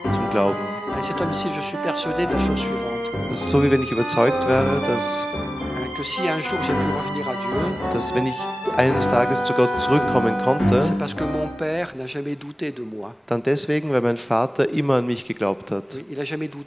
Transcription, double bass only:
\new Staff \with { instrumentName = "Double bass" } { \clef bass \time 4/4 \key c \minor \tempo 4 = 108 g,,8 r4 d,8 g,,8 r4 bes,,8 | c,8 r4 g,,8 f,8 r4 f,,8 | g,,8 r4 d,8 d,8 r4 f,,8 | g,,8 r4 d,8 d,8 r4 f,,8 |
g,,8 r4 d,8 g,,8 r8 g,,8 r8 | c,8 r2. r8 | }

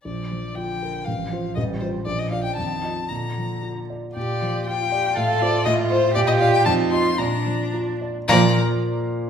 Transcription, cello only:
\new Staff \with { instrumentName = "Cello" } { \time 2/4 \key bes \major \tempo 4 = 117 f4 d4 | f4 g4 | f4 ees4 | d4. r8 |
g'4 f'8 g'8 | a'4 f'4 | g'4 f'4 | d'4. r8 |
f8 r4. | }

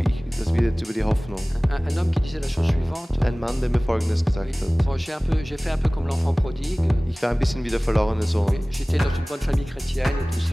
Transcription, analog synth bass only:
\new Staff \with { instrumentName = "Analog synth bass" } { \clef bass \time 4/4 \key c \lydian \tempo 4 = 114 e,,8. e,8. r16 e,,8. e,,8. e,8. | e,,8. e,8. r16 e,,8. e,,8. e,8. | e,,8. e,8. r16 e,,8. e,,8. e,8. | e,,8. e,8. r16 e,,8. e,,8. e,8. |
e,,8. e,8. r16 e,,8. e,,8. e,8. | }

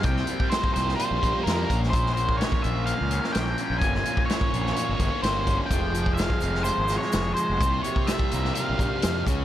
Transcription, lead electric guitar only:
\new Staff \with { instrumentName = "Lead electric guitar" } { \time 4/4 \tempo 4 = 127 g''4 c''8 c''8 c''4 bes'8. r16 | c''8 c''8 des''8 e''8 f''4 g''4 | aes''4 des''4 des''4 c''8. r16 | g''4 f''4 c''8. des''8. c''8~ |
c''8 des''8 e''4 f''4. r8 | }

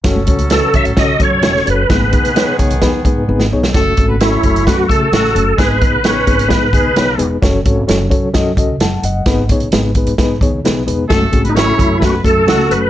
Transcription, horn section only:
\new Staff \with { instrumentName = "Horn section" } { \time 4/4 \key fis \dorian \tempo 4 = 130 <fis cis' a'>2.~ <fis cis' a'>8 r8 | <dis b gis'>2.~ <dis b gis'>8 r8 | <a a'>8. <b b'>16 <cis' cis''>4 <b b'>8 <a a'>8 <fis fis'>8. r16 | <gis gis'>8. <b b'>16 <cis' cis''>4 <b b'>8 <gis gis'>8 <b b'>8. r16 |
r1 | r1 | <a a'>8. <b b'>16 <cis' cis''>4 <b b'>8 <a a'>8 <fis fis'>8. r16 | }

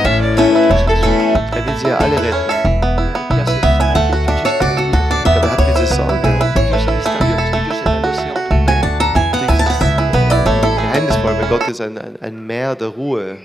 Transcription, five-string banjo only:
\new Staff \with { instrumentName = "Five-string banjo" } { \time 4/4 \key a \major \tempo 4 = 184 cis'4 a8 e'8 a8 e'8 a'8 a8 | a8 e'8 a8 e'8 a8 e'8 cis'8 a'8 | e8 b8 e'8 b8 e'8 e'8 b8 e'8 | a8 fis'8 d'8 a'8 fis'8 a'8 fis'8 d'8 |
b8 e'8 b8 e'8 b8 e'8 e'8 e'8 | e8 a8 e'8 a8 e'8 a'8 a8 e'8 | a8 fis'8 a8 fis'8 a8 fis'8 d'8 a'8 | e8 b8 e'8 b8 e'8 e'8 b8 e'8 |
a8 e'8 a8 e'8 a8 e'8 cis'8 a'8 | }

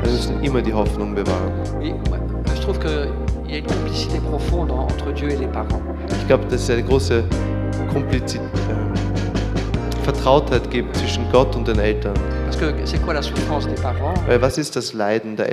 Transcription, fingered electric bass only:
\new Staff \with { instrumentName = "Fingered electric bass" } { \clef bass \time 6/8 \key c \minor \tempo 4. = 50 bes,,4. f,,8 aes,,8 bes,,8 | c,4. g,,8 bes,,8 c,8 | d,4. g,,8 g,,8 f,,8 | g,,4. g,,8 g,,8 aes,,8 |
bes,,4. f,,8 aes,,8 bes,,8 | c,4. g,,8 f,,8 g,,8 | }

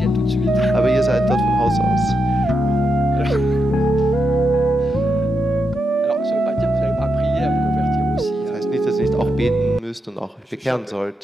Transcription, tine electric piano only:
<<
  \new Staff \with { instrumentName = "Tine electric piano" } { \time 6/8 \key cis \phrygian \tempo 4. = 49 r2. | r2 eis''8 gis''8 | r2. | r2. | }
  \new Staff \with { instrumentName = "Tine electric piano" } { \time 6/8 \key cis \phrygian <g a dis' fis'>4 r8 <fis g a dis'>4 r8 | <gis b cis' eis'>4 r8 <eis b cis' gis''>4 r8 | <gis b cis' dis' e'>4 r8 <gis b cis' fis'>4 r8 | <fis a cis' e'>4 r8 <fis a cis' fis'>4 r8 | }
>>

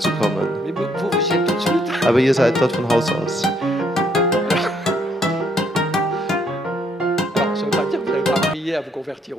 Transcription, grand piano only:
\new Staff \with { instrumentName = "Grand piano" } { \time 4/4 \key ees \mixolydian \tempo 4 = 168 <ees ees' ees''>4 <g g' bes'>4 <des des' des''>8 <f f' bes'>4 <f f' f''>8 | <aes aes' c''>8 <f f' f''>4 <g g' bes'>4 <e e' e''>8 <g g' bes'>4 | <ees ees' ees''>4 <g g' bes'>4 <des des' des''>8 <f f' bes'>4 <f f' f''>8 | <aes aes' c''>8 <f f' f''>4 <g g' bes'>4 <e e' e''>8 <g g' bes'>4 |
<ees ees' ees''>4 <g g' bes'>4 <des des' des''>8 <f f' bes'>4 <f f' f''>8 | r8 <aes aes' c''>4 <g g' bes'>4 <g g' bes'>4 <ees ees' ees''>8 | }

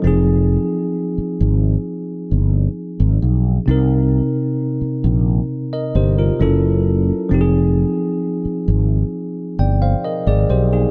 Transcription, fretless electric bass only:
\new Staff \with { instrumentName = "Fretless electric bass" } { \clef bass \time 4/4 \key f \dorian \tempo 4 = 66 f,,8. r8. aes,,8 r8 g,,8 r16 aes,,16 b,,8 | c,8. r8. bes,,8 r8 g,,8 fis,,4 | f,,8. r8. aes,,8 r8 g,,8 r16 aes,,16 b,,8 | }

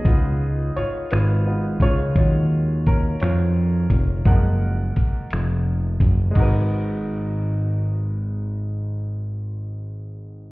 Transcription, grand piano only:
<<
  \new Staff \with { instrumentName = "Grand piano" } { \time 6/8 \key gis \dorian \tempo 4. = 57 <gis' dis''>4 <eis' cis''>8 <eis' b'>4 <eis' cis''>8~ | <eis' cis''>4 <cis' ais'>8 <eis' cis''>4. | <ais' fis''>2 r4 | <gis dis' fis' ais' b'>2.~ |
<gis dis' fis' ais' b'>2. | }
  \new Staff \with { instrumentName = "Grand piano" } { \time 6/8 \key gis \dorian <b dis' eis'>2 <b dis' eis'>8 r8 | <fis gis cis' eis'>4. r4. | <eis gis ais>8 r2 r8 | r2. |
r2. | }
>>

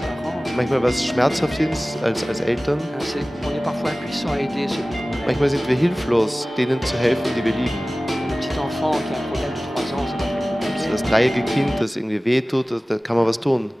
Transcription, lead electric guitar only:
\new Staff \with { instrumentName = "Lead electric guitar" } { \time 4/4 \key f \mixolydian \tempo 4 = 142 ees''4 g''4 f''8 ees''8 f''8 f''8~ | f''2.~ f''8 r8 | d''4 f''4 g''4. f''8~ | f''2. r4 |
d''4 ees''4 f''4 g''8 ees''8~ | ees''2~ ees''8 r4. | d''4 ees''4 f''4 g''8 d''8 | }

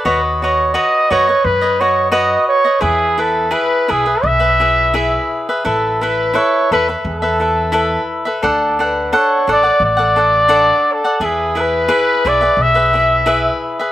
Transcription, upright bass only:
\new Staff \with { instrumentName = "Upright bass" } { \clef bass \time 4/4 \key e \mixolydian \tempo 4 = 86 dis,4. fis,8 fis,2 | e,4. b,,8 b,,2 | a,,4. e,8 e,2 | d,4. a,,8 a,,2 |
e,4. b,,8 b,,2 | }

